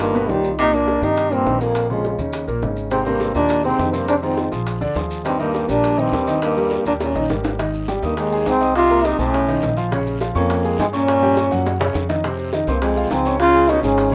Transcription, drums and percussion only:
0.00 high bongo medium
0.00 maracas medium
0.15 high bongo soft
0.15 maracas soft
0.29 high bongo soft
0.29 low bongo medium
0.29 maracas soft
0.44 maracas medium
0.59 high bongo medium
0.59 maracas medium
0.73 high bongo soft
0.73 maracas soft
0.88 high bongo medium
0.88 maracas soft
1.03 high bongo soft
1.03 maracas medium
1.17 high bongo medium
1.17 maracas medium
1.32 high bongo soft
1.32 maracas soft
1.46 high bongo soft
1.46 low bongo medium
1.46 maracas soft
1.61 maracas medium
1.75 high bongo medium
1.75 maracas medium
1.90 high bongo soft
1.90 maracas soft
2.04 high bongo medium
2.04 maracas soft
2.19 high bongo soft
2.19 maracas medium
2.33 high bongo medium
2.33 maracas medium
2.48 high bongo soft
2.48 maracas soft
2.62 high bongo soft
2.62 low bongo medium
2.62 maracas soft
2.77 maracas medium
2.91 high bongo medium
2.91 long guiro medium
2.91 maracas medium
3.06 high bongo soft
3.06 maracas soft
3.20 high bongo medium
3.20 short guiro medium
3.20 maracas soft
3.35 high bongo soft
3.35 short guiro medium
3.35 maracas medium
3.49 high bongo medium
3.49 long guiro medium
3.49 maracas medium
3.64 high bongo soft
3.64 maracas soft
3.79 high bongo soft
3.79 low bongo medium
3.79 short guiro medium
3.79 maracas soft
3.93 short guiro medium
3.93 maracas medium
4.08 high bongo medium
4.08 long guiro medium
4.08 maracas medium
4.23 high bongo soft
4.23 maracas soft
4.37 high bongo medium
4.37 short guiro medium
4.37 maracas soft
4.52 high bongo soft
4.52 short guiro medium
4.52 maracas medium
4.67 high bongo medium
4.67 long guiro medium
4.67 maracas medium
4.81 high bongo soft
4.81 maracas soft
4.96 high bongo soft
4.96 low bongo medium
4.96 short guiro medium
4.96 maracas soft
5.11 short guiro medium
5.11 maracas medium
5.25 high bongo medium
5.25 long guiro medium
5.25 maracas medium
5.40 maracas soft
5.54 high bongo medium
5.54 short guiro medium
5.54 maracas soft
5.69 high bongo soft
5.69 short guiro medium
5.69 maracas medium
5.84 high bongo medium
5.84 long guiro medium
5.84 maracas medium
5.99 high bongo soft
5.99 maracas soft
6.12 high bongo soft
6.12 low bongo medium
6.12 short guiro medium
6.12 maracas soft
6.27 short guiro medium
6.27 maracas medium
6.41 high bongo medium
6.41 long guiro medium
6.41 maracas medium
6.57 high bongo soft
6.57 maracas soft
6.71 high bongo medium
6.71 short guiro medium
6.71 maracas soft
6.85 high bongo soft
6.85 short guiro medium
6.85 maracas medium
7.00 high bongo medium
7.00 long guiro medium
7.00 maracas medium
7.15 low bongo medium
7.15 maracas soft
7.29 low bongo medium
7.29 short guiro medium
7.29 maracas soft
7.44 low bongo medium
7.44 short guiro medium
7.44 maracas medium
7.59 high bongo medium
7.59 long guiro medium
7.59 maracas medium
7.74 high bongo soft
7.74 maracas soft
7.88 high bongo medium
7.88 short guiro medium
7.88 maracas medium
8.03 high bongo soft
8.03 short guiro medium
8.03 maracas soft
8.17 high bongo medium
8.17 long guiro medium
8.17 maracas medium
8.32 high bongo soft
8.32 maracas soft
8.46 high bongo soft
8.46 low bongo medium
8.46 short guiro medium
8.46 maracas medium
8.61 short guiro medium
8.61 maracas soft
8.75 high bongo medium
8.75 long guiro medium
8.75 maracas medium
8.90 high bongo soft
8.90 maracas soft
9.05 high bongo medium
9.05 short guiro medium
9.05 maracas medium
9.19 high bongo soft
9.19 short guiro medium
9.19 maracas soft
9.33 high bongo medium
9.33 long guiro medium
9.33 maracas medium
9.48 high bongo soft
9.48 maracas soft
9.62 high bongo soft
9.62 low bongo medium
9.62 short guiro medium
9.62 maracas medium
9.77 short guiro medium
9.77 maracas soft
9.91 high bongo medium
9.91 long guiro medium
9.91 maracas medium
10.06 high bongo soft
10.06 maracas soft
10.21 high bongo medium
10.21 short guiro medium
10.21 maracas medium
10.35 high bongo soft
10.35 short guiro medium
10.35 maracas soft
10.49 high bongo medium
10.49 long guiro medium
10.49 maracas medium
10.65 high bongo soft
10.65 maracas soft
10.79 high bongo soft
10.79 low bongo medium
10.79 short guiro medium
10.79 maracas medium
10.93 short guiro medium
10.93 maracas soft
11.08 high bongo medium
11.08 long guiro medium
11.08 maracas medium
11.22 maracas soft
11.37 high bongo medium
11.37 short guiro medium
11.37 maracas medium
11.51 high bongo soft
11.51 short guiro medium
11.51 maracas soft
11.66 high bongo medium
11.66 long guiro medium
11.66 maracas medium
11.81 high bongo loud
11.81 maracas soft
11.94 low bongo medium
11.94 short guiro medium
11.94 maracas medium
12.09 low bongo medium
12.09 short guiro medium
12.09 maracas soft
12.24 high bongo medium
12.24 long guiro medium
12.24 maracas medium
12.38 high bongo soft
12.38 maracas soft
12.53 high bongo medium
12.53 short guiro medium
12.53 maracas medium
12.67 high bongo soft
12.67 short guiro medium
12.67 maracas soft
12.82 high bongo medium
12.82 long guiro medium
12.82 maracas medium
12.96 high bongo soft
12.96 maracas soft
13.11 high bongo soft
13.11 low bongo medium
13.11 short guiro medium
13.11 maracas medium
13.25 short guiro medium
13.25 maracas soft
13.40 high bongo medium
13.40 long guiro medium
13.40 maracas medium
13.54 high bongo soft
13.54 maracas soft
13.68 high bongo medium
13.68 short guiro medium
13.68 maracas medium
13.83 high bongo soft
13.83 short guiro medium
13.83 maracas soft
13.98 high bongo medium
13.98 long guiro medium
13.98 maracas medium

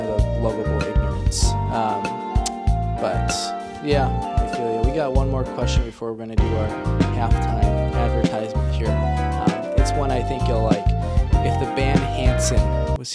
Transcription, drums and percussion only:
0.03 closed hi-hat soft
0.19 kick medium
0.19 closed hi-hat medium
0.49 closed hi-hat medium
0.65 closed hi-hat soft
0.80 cross-stick loud
0.80 closed hi-hat medium
0.96 kick medium
1.11 open hi-hat medium
1.26 kick medium
1.26 closed hi-hat soft
1.42 kick loud
1.42 closed hi-hat medium
1.74 closed hi-hat medium
1.89 closed hi-hat medium
2.04 cross-stick loud
2.04 closed hi-hat medium
2.20 cross-stick soft
2.20 closed hi-hat soft
2.35 kick medium
2.35 closed hi-hat medium
2.52 closed hi-hat soft
2.67 kick medium
2.67 closed hi-hat medium
2.83 closed hi-hat soft
2.98 closed hi-hat medium
3.14 closed hi-hat soft
3.28 cross-stick loud
3.28 closed hi-hat medium
3.60 open hi-hat medium
3.75 closed hi-hat soft
3.91 closed hi-hat medium
4.22 closed hi-hat medium
4.37 kick medium
4.37 closed hi-hat medium
4.53 cross-stick loud
4.53 closed hi-hat medium
4.83 kick medium
4.83 closed hi-hat medium
5.00 closed hi-hat soft
5.15 kick medium
5.15 closed hi-hat medium
5.46 closed hi-hat medium
5.61 closed hi-hat soft
5.76 kick loud
5.76 crash medium
6.38 kick loud
6.38 crash loud
6.69 closed hi-hat medium
6.85 closed hi-hat medium
7.00 snare loud
7.16 closed hi-hat soft
7.31 kick loud
7.31 closed hi-hat medium
7.48 closed hi-hat soft
7.62 kick medium
7.62 closed hi-hat medium
7.78 closed hi-hat soft
7.93 closed hi-hat medium
8.08 closed hi-hat soft
8.24 snare loud
8.38 closed hi-hat soft
8.54 open hi-hat medium
8.69 closed hi-hat soft
8.85 closed hi-hat medium
9.17 closed hi-hat medium
9.32 closed hi-hat medium
9.47 snare loud
9.62 snare soft
9.62 closed hi-hat soft
9.78 kick loud
9.78 closed hi-hat medium
9.94 closed hi-hat soft
10.10 closed hi-hat medium
10.24 closed hi-hat soft
10.39 closed hi-hat medium
10.55 closed hi-hat soft
10.71 snare loud
10.86 kick medium
10.86 closed hi-hat soft
11.02 open hi-hat medium
11.17 kick medium
11.17 closed hi-hat medium
11.33 kick loud
11.33 closed hi-hat medium
11.49 closed hi-hat soft
11.64 closed hi-hat medium
11.79 closed hi-hat medium
11.95 snare loud
12.10 closed hi-hat soft
12.25 kick medium
12.25 closed hi-hat medium
12.42 closed hi-hat soft
12.57 kick medium
12.57 closed hi-hat medium
12.72 closed hi-hat soft
12.87 closed hi-hat medium

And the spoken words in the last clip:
of a lovable ignorance. Um, but yeah, I feel you. We got one more question before we're going to do our halftime advertisement here. Um, it's one I think you'll like. If the band Hanson was